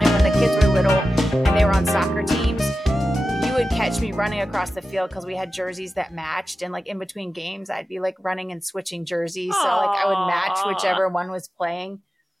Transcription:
Already playing: tine electric piano F3 A#3 C4 D#4 G#4, soprano saxophone D#5
0.05 fretless electric bass A#1, clean electric guitar F3 C4 D#4 G#4, snare, closed hi-hat
0.19 muted clean electric guitar stroke, kick, closed hi-hat
0.33 fretless electric bass C2, tine electric piano D3 D#3 A#3 C4 G4, muted clean electric guitar stroke, open hi-hat
0.47 closed hi-hat
0.61 fretless electric bass C2, kick, closed hi-hat
0.75 muted clean electric guitar stroke, closed hi-hat
0.89 clean electric guitar D#3 A#3 D4 G4, closed hi-hat
1.03 fretless electric bass A#1, muted clean electric guitar stroke
1.17 snare, closed hi-hat
1.32 fretless electric bass C3, muted clean electric guitar stroke
1.45 fretless electric bass F2, clean electric guitar D#3 G#3 C4 G4, tine electric piano F3 G#3 C4 D#4 G4, kick, closed hi-hat
1.59 muted clean electric guitar stroke, kick, closed hi-hat
1.73 muted clean electric guitar stroke, kick, closed hi-hat
1.87 clean electric guitar D#3 G#3 C4 G4, tine electric piano F3 G#3 C4 D#4 G4, closed hi-hat
2.01 fretless electric bass D#2, muted clean electric guitar stroke, closed hi-hat
2.29 fretless electric bass D#2, clean electric guitar D#3 G#3 C4 G4, snare, closed hi-hat
2.42 muted clean electric guitar stroke, kick
2.57 fretless electric bass C#2, soprano saxophone D#5, muted clean electric guitar stroke, open hi-hat
2.73 closed hi-hat
2.85 fretless electric bass C2, tine electric piano D#3 A#3 C4 D4 G4, soprano saxophone F5, kick, closed hi-hat
3.00 closed hi-hat
3.14 soprano saxophone G5, closed hi-hat
3.29 fretless electric bass A#1, closed hi-hat
3.42 snare, closed hi-hat
3.58 fretless electric bass A1
3.70 fretless electric bass A#1, tine electric piano F3 A#3 C4 D#4 G#4, soprano saxophone F5, kick, closed hi-hat
3.85 closed hi-hat
3.98 kick, closed hi-hat
4.12 tine electric piano F3 A#3 C4 D#4 G#4, closed hi-hat
4.26 fretless electric bass G#1, closed hi-hat
4.40 closed hi-hat
4.53 fretless electric bass A#1, snare, closed hi-hat
4.68 kick, closed hi-hat
4.82 fretless electric bass C2, tine electric piano D#3 A#3 C4 D4 G4, soprano saxophone D#5, open hi-hat
4.96 closed hi-hat
5.11 fretless electric bass C2, soprano saxophone F5, kick, closed hi-hat
5.25 closed hi-hat
5.39 soprano saxophone G5, closed hi-hat
5.53 fretless electric bass A#1
5.67 snare, closed hi-hat
5.82 fretless electric bass E2
5.95 fretless electric bass F2, tine electric piano F3 G#3 C4 D#4 G4, soprano saxophone G#5, kick, closed hi-hat
6.09 kick, snare, closed hi-hat
6.23 kick, snare
6.38 tine electric piano F3 G#3 C4 D#4 G4, high tom
6.53 fretless electric bass D#2
6.66 snare
6.80 fretless electric bass D#2, mid tom
7.08 fretless electric bass F2, snare
7.22 snare

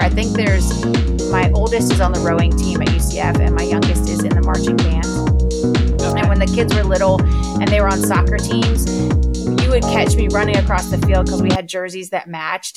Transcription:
Already playing: tine electric piano F#3 C4 D#4 G#4
0.11 fingered electric bass G#2, closed hi-hat
0.22 open hi-hat
0.35 cross-stick, closed hi-hat
0.46 tine electric piano G#3 C#4 F4 A#4, kick, closed hi-hat, crash
0.59 fingered electric bass A#1, closed hi-hat
0.71 cross-stick, open hi-hat
0.83 fingered electric bass A#2, cross-stick, closed hi-hat
0.94 kick, snare, closed hi-hat
1.07 fingered electric bass F2, closed hi-hat
1.18 tine electric piano F#3 B3 D#4 A#4, open hi-hat
1.31 fingered electric bass B1
1.43 kick, closed hi-hat
1.55 closed hi-hat
1.66 open hi-hat
1.79 fingered electric bass B2
1.90 kick, snare, closed hi-hat
2.03 fingered electric bass F#1, closed hi-hat
2.14 tine electric piano F#3 A#3 D#4 G#4, open hi-hat
2.27 closed hi-hat
2.39 muted fingered electric bass stroke, kick, closed hi-hat
2.51 fingered electric bass F#2, closed hi-hat
2.63 open hi-hat
2.75 fingered electric bass F#1, cross-stick, closed hi-hat
2.86 kick, snare, closed hi-hat
2.99 fingered electric bass C#2, closed hi-hat
3.10 open hi-hat
3.23 fingered electric bass G#1
3.34 tine electric piano F#3 C4 D#4 G#4, kick, closed hi-hat
3.47 closed hi-hat
3.59 open hi-hat
3.71 fingered electric bass G#2, closed hi-hat
3.82 kick, snare, closed hi-hat
3.95 fingered electric bass G#2, closed hi-hat
4.07 open hi-hat
4.19 cross-stick, closed hi-hat
4.30 tine electric piano G#3 C#4 F4 A#4, muted fingered electric bass stroke, kick, closed hi-hat
4.43 fingered electric bass A#1, closed hi-hat
4.55 cross-stick, open hi-hat
4.67 fingered electric bass A#2, cross-stick, closed hi-hat
4.78 kick, snare, closed hi-hat
4.91 fingered electric bass F2, closed hi-hat
5.02 tine electric piano F#3 B3 D#4 A#4, muted fingered electric bass stroke, open hi-hat
5.16 fingered electric bass B1
5.27 kick, closed hi-hat
5.40 closed hi-hat
5.51 open hi-hat
5.63 fingered electric bass B2
5.75 kick, snare, closed hi-hat
5.88 fingered electric bass F#1, closed hi-hat
5.98 tine electric piano F#3 A#3 D#4 G#4, open hi-hat
6.12 closed hi-hat
6.23 kick, closed hi-hat
6.35 fingered electric bass F#2, closed hi-hat
6.47 open hi-hat
6.59 fingered electric bass F#1, cross-stick, closed hi-hat
6.71 kick, snare, closed hi-hat
6.84 fingered electric bass C#2, closed hi-hat
6.95 open hi-hat
7.08 fingered electric bass G#1
7.18 tine electric piano F#3 C4 D#4 G#4, kick, closed hi-hat
7.32 closed hi-hat
7.43 open hi-hat
7.55 fingered electric bass G#2, closed hi-hat
7.67 kick, snare, closed hi-hat
7.79 fingered electric bass G#2, closed hi-hat
7.91 open hi-hat
8.03 cross-stick, closed hi-hat
8.14 tine electric piano G#3 C#4 F4 A#4, kick, closed hi-hat
8.27 fingered electric bass A#1, closed hi-hat
8.39 cross-stick, open hi-hat
8.51 fingered electric bass A#2, cross-stick, closed hi-hat
8.62 kick, snare, closed hi-hat
8.75 fingered electric bass F2, closed hi-hat
8.86 tine electric piano F#3 B3 D#4 A#4, muted fingered electric bass stroke, open hi-hat
8.99 fingered electric bass B1
9.11 kick, closed hi-hat
9.23 closed hi-hat
9.35 open hi-hat
9.47 fingered electric bass B2
9.58 kick, snare, closed hi-hat
9.71 fingered electric bass F#1, closed hi-hat
9.82 tine electric piano F#3 A#3 D#4 G#4, open hi-hat
9.95 closed hi-hat
10.06 kick, closed hi-hat
10.19 fingered electric bass F#2, closed hi-hat
10.30 open hi-hat
10.43 fingered electric bass F#1, cross-stick, closed hi-hat
10.54 kick, snare, closed hi-hat
10.67 fingered electric bass C#2, closed hi-hat
10.78 muted fingered electric bass stroke, open hi-hat
10.91 fingered electric bass G#1
11.02 tine electric piano F#3 C4 D#4 G#4, kick, closed hi-hat
11.15 closed hi-hat
11.27 open hi-hat
11.39 fingered electric bass G#2, closed hi-hat
11.50 kick, snare, closed hi-hat

